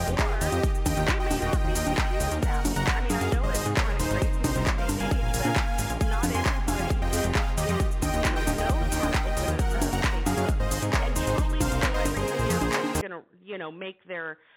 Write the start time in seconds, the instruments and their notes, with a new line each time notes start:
Already playing: string section C3 G#3 F4 G4
0.08 analog synth bass F1, closed hi-hat, shaker
0.19 supersaw synth G#4 F5, kick, clap, closed hi-hat, shaker
0.41 analog synth bass D#2, supersaw synth G4 D#5, open hi-hat, shaker
0.52 analog synth bass F2, closed hi-hat, shaker
0.63 string section D#3 A#3 F4, kick, closed hi-hat, shaker
0.75 shaker
0.86 analog synth bass D#2, supersaw synth D#5 G5, kick, open hi-hat, high conga, shaker
0.97 analog synth bass D#2, closed hi-hat, shaker
1.08 kick, clap, closed hi-hat, shaker
1.20 supersaw synth D#5 G5
1.31 analog synth bass D#1, open hi-hat, high conga, shaker
1.42 analog synth bass D#1, supersaw synth D#5 G5, closed hi-hat, shaker
1.53 kick, closed hi-hat, shaker
1.64 analog synth bass D#2
1.75 analog synth bass D#2, open hi-hat, shaker
1.87 analog synth bass D#1, closed hi-hat, high conga, shaker
1.98 kick, clap, closed hi-hat, shaker
2.20 analog synth bass C#2, open hi-hat, shaker
2.31 analog synth bass D#2, closed hi-hat, shaker
2.43 string section C#3 F#4 A#4, supersaw synth A#4 F#5, kick, closed hi-hat, shaker
2.54 shaker
2.65 analog synth bass F#1, open hi-hat, high conga, shaker
2.76 analog synth bass F#1, supersaw synth F#5 A#5, closed hi-hat, shaker
2.87 kick, clap, closed hi-hat, shaker
3.10 analog synth bass F#2, supersaw synth G#4 F5, open hi-hat, high conga, shaker
3.21 analog synth bass F#2, closed hi-hat, shaker
3.32 string section C3 G#3 D#4 G#4, kick, closed hi-hat, shaker
3.43 analog synth bass G#1, supersaw synth C5 D#5
3.55 analog synth bass G#1, open hi-hat, shaker
3.66 analog synth bass G#2, closed hi-hat, shaker
3.77 supersaw synth A#4 C#5, kick, clap, closed hi-hat, shaker
3.99 analog synth bass D#1, supersaw synth D#4 C5, open hi-hat, shaker
4.11 analog synth bass G#1, closed hi-hat, shaker
4.22 string section G3 A#4, kick, closed hi-hat, shaker
4.33 shaker
4.44 analog synth bass C2, supersaw synth D#4 C5, kick, open hi-hat, high conga, shaker
4.55 analog synth bass C2, closed hi-hat, shaker
4.67 kick, clap, closed hi-hat, shaker
4.78 supersaw synth C5 F5
4.89 analog synth bass G1, open hi-hat, high conga, shaker
5.00 analog synth bass G1, supersaw synth F5 G#5, closed hi-hat, shaker
5.11 string section C#3 A#3 F4, kick, closed hi-hat, shaker
5.23 analog synth bass A#1
5.34 analog synth bass A#1, open hi-hat, shaker
5.45 analog synth bass A#2, closed hi-hat, high conga, shaker
5.56 kick, clap, closed hi-hat, shaker
5.78 analog synth bass G#1, open hi-hat, shaker
5.90 analog synth bass A#1, closed hi-hat, shaker
6.01 string section C3 G#3 G4, supersaw synth F5 G#5, kick, closed hi-hat, shaker
6.12 shaker
6.23 analog synth bass F2, open hi-hat, high conga, shaker
6.34 analog synth bass F2, supersaw synth G#5 C6, closed hi-hat, shaker
6.46 kick, clap, closed hi-hat, shaker
6.68 analog synth bass F1, supersaw synth F5 G#5, open hi-hat, high conga, shaker
6.79 analog synth bass F1, closed hi-hat, shaker
6.90 kick, closed hi-hat, shaker
7.02 analog synth bass F2, supersaw synth D#5 G5
7.13 analog synth bass F2, open hi-hat, shaker
7.24 analog synth bass F1, closed hi-hat, shaker
7.35 supersaw synth G#4 F5, kick, clap, closed hi-hat, shaker
7.57 analog synth bass D#2, supersaw synth G4 D#5, open hi-hat, shaker
7.69 analog synth bass F2, closed hi-hat, shaker
7.80 string section D#3 A#3 G4, kick, closed hi-hat, shaker
7.91 shaker
8.02 analog synth bass D#2, supersaw synth D#5 G5, kick, open hi-hat, high conga, shaker
8.14 analog synth bass D#2, closed hi-hat, shaker
8.25 kick, clap, closed hi-hat, shaker
8.36 supersaw synth D#5 G5
8.47 analog synth bass D#1, open hi-hat, high conga, shaker
8.58 analog synth bass D#1, supersaw synth D#5 G5, closed hi-hat, shaker
8.69 kick, closed hi-hat, shaker
8.81 analog synth bass D#2
8.92 analog synth bass D#2, open hi-hat, shaker
9.03 analog synth bass D#1, closed hi-hat, high conga, shaker
9.14 kick, clap, closed hi-hat, shaker
9.37 analog synth bass C#2, open hi-hat, shaker
9.48 analog synth bass D#2, closed hi-hat, shaker
9.59 string section C#3 F#4 A#4, supersaw synth A#4 F#5, kick, closed hi-hat, shaker
9.70 shaker
9.81 analog synth bass F#1, open hi-hat, high conga, shaker
9.93 analog synth bass F#1, supersaw synth F#5 A#5, closed hi-hat, shaker
10.04 kick, clap, closed hi-hat, shaker
10.26 analog synth bass F#2, supersaw synth G#4 F5, open hi-hat, high conga, shaker
10.37 analog synth bass F#2, closed hi-hat, shaker
10.49 string section C3 G#3 D#4 G#4, kick, closed hi-hat, shaker
10.60 analog synth bass G#1, supersaw synth C5 D#5
10.71 analog synth bass G#1, open hi-hat, shaker
10.82 analog synth bass G#2, closed hi-hat, shaker
10.93 supersaw synth A#4 C#5, kick, clap, closed hi-hat, shaker
11.16 analog synth bass D#1, supersaw synth D#4 C5, open hi-hat, shaker
11.27 analog synth bass G#1, closed hi-hat, shaker
11.38 string section G3 A#4, kick, closed hi-hat, shaker
11.50 shaker
11.60 analog synth bass C2, supersaw synth C5 F5, kick, open hi-hat, high conga, shaker
11.72 analog synth bass C2, closed hi-hat, shaker
11.83 kick, clap, closed hi-hat, shaker
11.94 supersaw synth C5 D#5
12.05 analog synth bass G1, open hi-hat, high conga, shaker
12.16 analog synth bass G1, supersaw synth G#4 C5, closed hi-hat, shaker
12.28 string section C#3 A#3 F4, closed hi-hat, shaker
12.39 analog synth bass A#1, shaker
12.50 analog synth bass F2, open hi-hat, shaker
12.61 analog synth bass A#1, closed hi-hat, high conga, shaker
12.73 string section D#3 A#4 G5, clap, closed hi-hat, shaker
12.84 high conga
12.95 analog synth bass D#2, open hi-hat, shaker